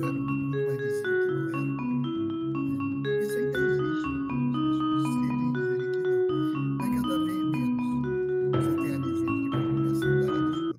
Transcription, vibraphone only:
0.03 C#4
0.28 C#4
0.53 G#4
0.79 G#4
1.04 F#4
1.29 E4
1.54 C#4
1.78 B3
2.04 E4
2.30 E4
2.55 C#4
2.80 C#4
3.04 G#4
3.29 G#4
3.55 F#4
3.79 D#4
4.04 C#4
4.30 B3
4.54 D#4
4.80 D#4
5.05 B3
5.30 B3
5.55 F#4
5.80 F#4
6.05 F#4
6.29 D#4
6.55 C#4
6.80 B3
7.04 D#4
7.29 D#4
7.54 B3
7.79 B3
8.04 F#4
8.29 F#4
8.53 E4
8.78 C#4
9.03 E4
9.28 C#4
9.52 E4
9.77 E4
10.02 F#4
10.28 D#4
10.53 E4

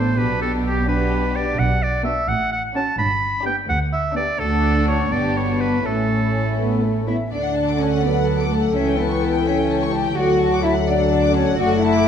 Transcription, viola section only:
Already playing: B3
0.18 B3
0.89 D4
2.05 B3
2.76 C#4
3.46 B3
4.16 B3
4.40 D4
5.11 B3
5.84 A3
6.58 B3
6.83 A3
7.08 B3
7.33 A4
10.17 A4

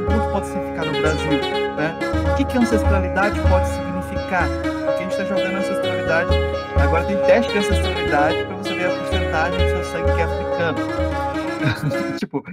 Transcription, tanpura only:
Already playing: C#2 G#2 C#3
0.29 C#3
0.90 C#3
1.50 C#2
2.11 G#2
2.70 C#3
3.32 C#3
3.43 G#2
4.04 C#3
4.64 C#3
5.23 C#2
5.83 G#2
6.43 C#3
7.03 C#3
7.63 C#2
8.22 G#2
8.81 C#3
9.40 C#3
10.00 C#2
10.57 G#2
11.16 C#3
11.75 C#3

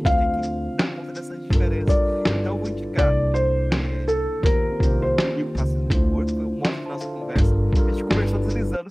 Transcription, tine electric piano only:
0.01 D3 C4 D4
0.06 F4 C5
1.49 G3 D4 F4
1.54 A4 A#4
1.85 G3 D4 F4
1.89 A4 A#4
2.21 G3 D4 E4 F4
2.26 A4 A#4
2.34 B4
2.95 C3 A#3 D4
3.00 E4 A4
4.40 D#3 A#3 F4
4.45 G4 C5
4.79 D#3 A#3 F4
4.83 G4 C5
5.88 D3 D4 E4
5.93 F4 C5
6.63 E5 C6
6.86 C5 A5
7.01 A4 F5
7.21 F4 D5
7.37 G3 D4 F4
7.42 A4 A#4
7.73 G3 D4 F4
7.78 A4 A#4
8.10 G3 D4 E4 F4
8.15 A4 B4

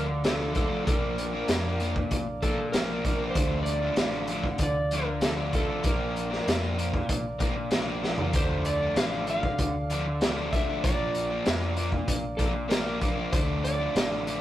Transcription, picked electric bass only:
Already playing: D2
0.87 A#1
1.48 F2
2.11 A#1
3.35 D2
3.98 A1
4.58 D2
5.84 A#1
6.47 F2
7.09 A#1
8.33 D2
8.96 A1
9.58 D2
10.83 A#1
11.47 F2
12.08 A#1
13.33 D2
13.95 A1

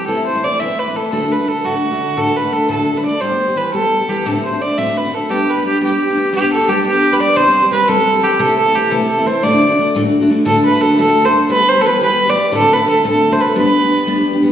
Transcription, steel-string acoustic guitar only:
0.07 C3 E3 A3 C4 E4
0.17 A3 C4 E4
0.35 A3 C4 E4
0.44 E3 A3 C4 E4
0.60 C3 E3 A3 C4 E4
0.69 A3 C4 E4
0.86 A3 C4 E4
0.94 E3 A3 C4 E4
1.12 D2 A2 D3 A3 D4 F#4
1.21 D3 A3 D4 F#4
1.38 D3 A3 D4 F#4
1.47 D3 A3 D4 F#4
1.64 D2 A2 D3 A3 D4 F#4
1.74 D3 A3 D4 F#4
1.91 D3 A3 D4 F#4
1.99 D3 A3 D4 F#4
2.17 D2 A2 D3 A3 D4 F#4
2.26 D3 A3 D4 F#4
2.43 D3 A3 D4 F#4
2.51 D3 A3 D4 F#4
2.68 D2 A2 D3 A3 D4 F#4
2.78 D3 A3 D4 F#4
2.96 D3 A3 D4 F#4
3.04 D3 A3 D4 F#4
3.21 E3 G3 B3 G4
3.29 G3 B3 G4
3.48 G3 B3 G4
3.56 E3 G3 B3 G4
3.73 E3 G3 B3 G4
3.83 G3 B3 G4
4.00 G3 B3 G4
4.08 E3 G3 B3 G4
4.25 D2 A2 D3 A3 C4 F#4
4.34 D3 A3 C4 F#4
4.51 D3 A3 C4 F#4
4.61 D3 A3 C4 F#4
4.78 D2 A2 D3 A3 C4 F#4
4.86 D3 A3 C4 F#4
5.05 D3 A3 C4 F#4
5.12 D3 A3 C4 F#4
5.29 G3 B3 D4 G4
5.38 B3 D4 G4
5.56 B3 D4 G4
5.64 G3 B3 D4 G4
5.81 G3 B3 D4 G4
5.91 B3 D4 G4
6.08 B3 D4 G4
6.16 G3 B3 D4 G4
6.33 G3 B3 D4 G4
6.42 B3 D4 G4
6.59 B3 D4 G4
6.68 G3 B3 D4 G4
6.84 G3 B3 D4 G4
6.94 B3 D4 G4
7.11 B3 D4 G4
7.20 G3 B3 D4 G4
7.36 C3 E3 G3 C4 G4
7.45 G3 C4 G4
7.63 G3 C4 G4
7.71 E3 G3 C4 G4
7.88 C3 E3 G3 C4 G4
7.97 G3 C4 G4
8.14 G3 C4 G4
8.22 E3 G3 C4 G4
8.39 C3 E3 A3 C4 E4
8.48 A3 C4 E4
8.66 A3 C4 E4
8.74 E3 A3 C4 E4
8.91 C3 E3 A3 C4 E4
9.00 A3 C4 E4
9.18 A3 C4 E4
9.26 E3 A3 C4 E4
9.43 D2 A2 D3 A3 D4 F#4
9.52 D3 A3 D4 F#4
9.70 D3 A3 D4 F#4
9.78 D3 A3 D4 F#4
9.95 D2 A2 D3 A3 D4 F#4
10.03 D3 A3 D4 F#4
10.21 D3 A3 D4 F#4
10.29 D3 A3 D4 F#4
10.45 D2 A2 D3 A3 D4 F#4
10.55 D3 A3 D4 F#4
10.73 D3 A3 D4 F#4
10.81 D3 A3 D4 F#4
10.98 D2 A2 D3 A3 D4 F#4
11.07 D3 A3 D4 F#4
11.24 D3 A3 D4 F#4
11.32 D3 A3 D4 F#4
11.49 E3 G3 B3 G4
11.59 G3 B3 G4
11.76 G3 B3 G4
11.84 E3 G3 B3 G4
12.01 E3 G3 B3 G4
12.10 G3 B3 G4
12.28 G3 B3 G4
12.35 E3 G3 B3 G4
12.52 D2 A2 D3 A3 C4 F#4
12.61 D3 A3 C4 F#4
12.78 D3 A3 C4 F#4
12.87 D3 A3 C4 F#4
13.04 D2 A2 D3 A3 C4 F#4
13.13 D3 A3 C4 F#4
13.30 D3 A3 C4 F#4
13.38 D3 A3 C4 F#4
13.56 G3 B3 D4 G4
13.65 B3 D4 G4
13.82 B3 D4 G4
13.90 G3 B3 D4 G4
14.07 G3 B3 D4 G4
14.16 B3 D4 G4
14.33 B3 D4 G4
14.42 G3 B3 D4 G4

